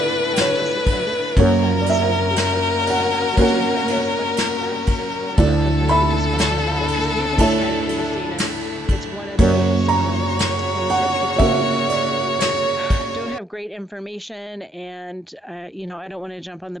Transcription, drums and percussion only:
0.36 snare, ride
0.86 kick, ride
1.36 kick, ride
1.86 ride
2.36 snare, ride
2.87 ride
3.37 kick, ride
3.88 ride
4.37 snare, ride
4.87 kick, ride
5.38 kick, ride
5.88 ride
6.38 snare, ride
6.88 ride
7.38 kick, ride
7.89 ride
8.38 snare, ride
8.89 kick, ride
9.38 kick, ride
9.88 ride
10.39 snare, ride
10.89 ride
11.39 kick, ride
11.90 ride
12.40 snare, ride
12.90 kick, ride

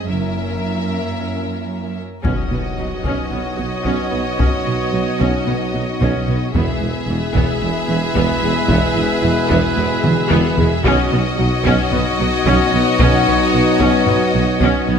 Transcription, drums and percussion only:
2.24 taiko
3.04 taiko
3.85 taiko
4.39 taiko
5.20 taiko
6.01 taiko
6.55 taiko
7.35 taiko
8.15 taiko
8.69 taiko
9.50 taiko
9.77 taiko low-mid
10.04 taiko mid
10.30 taiko mid
10.57 taiko low
10.85 taiko
11.65 taiko
11.91 taiko low-mid
12.46 taiko
12.99 taiko
13.80 taiko
14.06 taiko low-mid
14.60 taiko

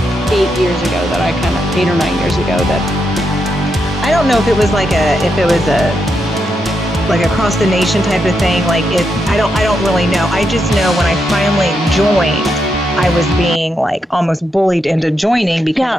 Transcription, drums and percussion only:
0.27 kick, ride
0.56 ride
0.85 snare, ride
1.14 ride
1.43 kick, ride
1.72 ride
2.01 snare, ride
2.30 kick, ride
2.59 kick, ride
2.88 ride
3.16 snare, ride
3.46 ride
3.74 kick, ride
4.04 ride
4.33 snare, ride
4.62 kick, ride
4.91 kick, ride
5.20 ride
5.49 snare, ride
5.79 ride
6.08 kick, ride
6.37 ride
6.66 snare, ride
6.95 kick, ride
7.24 kick, ride
7.53 ride
7.82 snare, ride
8.11 ride
8.39 kick, ride
8.69 ride
8.98 snare, ride
9.27 kick, ride
9.56 kick, ride
9.85 ride
10.14 snare, ride
10.43 ride
10.72 kick, open hi-hat, crash
11.00 kick
11.29 snare, open hi-hat
11.87 kick, open hi-hat
12.45 snare, open hi-hat
13.03 kick, open hi-hat
13.32 kick

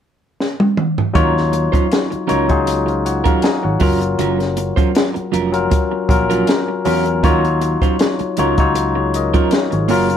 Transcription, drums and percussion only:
0.40 snare
0.60 high tom
0.77 mid tom
0.98 floor tom
1.15 kick, closed hi-hat
1.37 snare
1.53 closed hi-hat
1.74 kick, closed hi-hat
1.92 snare, closed hi-hat
2.12 closed hi-hat
2.29 closed hi-hat
2.49 kick, closed hi-hat
2.67 closed hi-hat
2.88 closed hi-hat
3.06 closed hi-hat
3.25 kick, closed hi-hat
3.42 snare, closed hi-hat
3.80 kick, open hi-hat
4.01 closed hi-hat
4.19 closed hi-hat
4.40 snare, closed hi-hat
4.57 closed hi-hat
4.77 kick, closed hi-hat
4.95 snare, closed hi-hat
5.16 closed hi-hat
5.34 closed hi-hat
5.54 closed hi-hat
5.71 kick, closed hi-hat
6.09 kick, closed hi-hat
6.31 closed hi-hat
6.47 snare, closed hi-hat
6.85 open hi-hat
7.06 closed hi-hat
7.24 kick, closed hi-hat
7.45 closed hi-hat
7.61 closed hi-hat
7.82 kick, closed hi-hat
7.99 snare, closed hi-hat
8.19 closed hi-hat
8.37 closed hi-hat
8.58 kick, closed hi-hat
8.75 closed hi-hat
9.14 closed hi-hat
9.34 kick, closed hi-hat
9.51 snare, closed hi-hat
9.72 closed hi-hat
9.89 open hi-hat
10.10 closed hi-hat

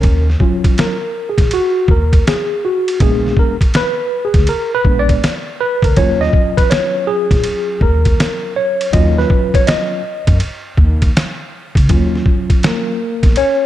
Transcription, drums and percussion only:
0.03 kick, ride
0.30 snare
0.40 kick
0.64 kick, ride
0.78 snare, hi-hat pedal, ride
1.38 kick, snare, ride
1.51 ride
1.88 kick
2.13 kick, ride
2.27 snare, hi-hat pedal, ride
2.88 ride
3.00 kick, ride
3.26 snare
3.37 kick
3.61 kick, ride
3.74 snare, hi-hat pedal, ride
4.34 kick, snare, ride
4.47 ride
4.85 kick
5.09 kick, ride
5.24 snare, hi-hat pedal, ride
5.82 kick, ride
5.96 kick, ride
6.23 snare
6.33 kick
6.58 kick, ride
6.71 snare, hi-hat pedal, ride
7.31 kick, snare, ride
7.44 ride
7.81 kick
8.05 kick, ride
8.20 snare, hi-hat pedal, ride
8.81 ride
8.93 kick, ride
9.19 snare
9.30 kick
9.54 kick, ride
9.67 snare, hi-hat pedal, ride
10.27 kick, ride
10.40 ride
10.77 kick
11.02 kick, ride
11.17 snare, hi-hat pedal, ride
11.75 kick, ride
11.89 kick, ride
12.15 snare
12.26 kick
12.50 kick, ride
12.63 snare, hi-hat pedal, ride
13.23 kick, snare, ride
13.36 ride

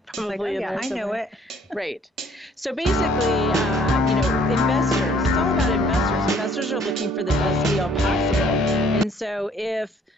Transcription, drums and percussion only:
0.14 closed hi-hat
0.82 closed hi-hat
1.50 closed hi-hat
2.18 closed hi-hat
2.86 kick, closed hi-hat
3.20 closed hi-hat
3.54 snare, closed hi-hat
3.71 snare
3.88 kick, closed hi-hat
4.06 snare
4.22 kick, closed hi-hat
4.57 closed hi-hat
4.91 snare, closed hi-hat
5.25 kick, closed hi-hat
5.59 kick, closed hi-hat
5.93 kick, closed hi-hat
6.28 snare, closed hi-hat
6.62 closed hi-hat
6.79 snare
6.96 closed hi-hat
7.30 kick, closed hi-hat
7.64 snare, closed hi-hat
7.99 kick, closed hi-hat
8.33 kick, closed hi-hat
8.67 closed hi-hat

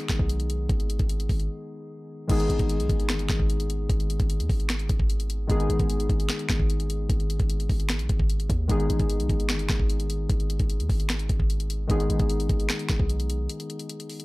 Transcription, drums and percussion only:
0.08 finger snap, kick, snare, closed hi-hat
0.19 kick
0.29 closed hi-hat
0.40 closed hi-hat
0.50 closed hi-hat
0.69 kick, closed hi-hat
0.80 closed hi-hat
0.90 closed hi-hat
0.99 kick, closed hi-hat
1.09 closed hi-hat
1.20 closed hi-hat
1.29 kick, open hi-hat
1.40 closed hi-hat
2.29 kick, closed hi-hat, crash
2.40 closed hi-hat
2.50 closed hi-hat
2.59 kick, closed hi-hat
2.69 closed hi-hat
2.80 closed hi-hat
2.89 kick, closed hi-hat
3.00 closed hi-hat
3.09 finger snap, snare, closed hi-hat
3.19 closed hi-hat
3.29 finger snap, kick, snare, closed hi-hat
3.40 kick
3.50 closed hi-hat
3.60 closed hi-hat
3.70 closed hi-hat
3.90 kick, closed hi-hat
4.00 closed hi-hat
4.10 closed hi-hat
4.20 kick, closed hi-hat
4.30 closed hi-hat
4.40 closed hi-hat
4.50 kick, open hi-hat
4.60 closed hi-hat
4.69 finger snap, snare, closed hi-hat
4.79 closed hi-hat
4.89 kick, closed hi-hat
5.00 kick
5.10 closed hi-hat
5.20 closed hi-hat
5.30 closed hi-hat
5.50 kick, closed hi-hat
5.60 closed hi-hat
5.70 closed hi-hat
5.79 kick, closed hi-hat
5.90 closed hi-hat
6.00 closed hi-hat
6.09 kick, closed hi-hat
6.20 closed hi-hat
6.29 finger snap, snare, closed hi-hat
6.39 closed hi-hat
6.49 finger snap, kick, snare, closed hi-hat
6.60 kick
6.70 closed hi-hat
6.80 closed hi-hat
6.90 closed hi-hat
7.10 kick, closed hi-hat
7.20 closed hi-hat
7.30 closed hi-hat
7.40 kick, closed hi-hat
7.50 closed hi-hat
7.60 closed hi-hat
7.70 kick, open hi-hat
7.80 closed hi-hat
7.89 finger snap, snare, closed hi-hat
7.99 closed hi-hat
8.09 kick, closed hi-hat
8.20 kick
8.30 closed hi-hat
8.40 closed hi-hat
8.50 kick, closed hi-hat
8.69 kick, closed hi-hat
8.80 closed hi-hat
8.90 closed hi-hat
8.99 kick, closed hi-hat
9.10 closed hi-hat
9.20 closed hi-hat
9.29 kick, closed hi-hat
9.40 closed hi-hat
9.49 finger snap, snare, closed hi-hat
9.59 closed hi-hat
9.69 finger snap, kick, snare, closed hi-hat
9.80 kick
9.90 closed hi-hat
10.00 closed hi-hat
10.10 closed hi-hat
10.30 kick, closed hi-hat
10.40 closed hi-hat
10.50 closed hi-hat
10.59 kick, closed hi-hat
10.70 closed hi-hat
10.80 closed hi-hat
10.90 kick, open hi-hat
11.00 closed hi-hat
11.09 finger snap, snare, closed hi-hat
11.19 closed hi-hat
11.29 kick, closed hi-hat
11.40 kick
11.50 closed hi-hat
11.60 closed hi-hat
11.70 closed hi-hat
11.90 kick, closed hi-hat
12.00 closed hi-hat
12.10 closed hi-hat
12.19 kick, closed hi-hat
12.30 closed hi-hat
12.40 closed hi-hat
12.49 kick, closed hi-hat
12.60 closed hi-hat
12.69 finger snap, snare, closed hi-hat
12.79 closed hi-hat
12.89 finger snap, kick, snare, closed hi-hat
13.00 kick
13.10 closed hi-hat
13.20 closed hi-hat
13.30 closed hi-hat
13.49 closed hi-hat
13.60 closed hi-hat
13.70 closed hi-hat
13.79 closed hi-hat
13.89 closed hi-hat
14.00 closed hi-hat
14.10 open hi-hat
14.20 closed hi-hat

